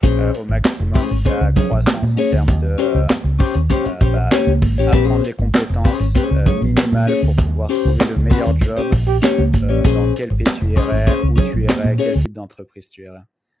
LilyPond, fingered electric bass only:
\new Staff \with { instrumentName = "Fingered electric bass" } { \clef bass \time 4/4 \key bes \dorian \tempo 4 = 98 bes,,8 r16 aes,,16 r16 f,,16 r16 aes,,16 r16 des,16 r16 bes,,16 r16 bes,16 r16 d,16 | ees,8 r16 des,16 r16 des,16 r16 ees,16 r8 bes,,8 r16 des,16 aes,,16 a,,16 | bes,,8 r16 aes,,16 r16 f,,16 r16 aes,,16 r16 des,16 r16 bes,,16 r16 bes,16 r16 d,16 | ees,8 r16 des,16 r16 des,16 r16 ees,16 r8 bes,,8 r16 des,16 aes,,16 a,,16 |
bes,,8 r16 aes,,16 r16 f,,16 r16 aes,,16 r16 des,16 r16 bes,,16 r16 bes,16 r16 d,16 | }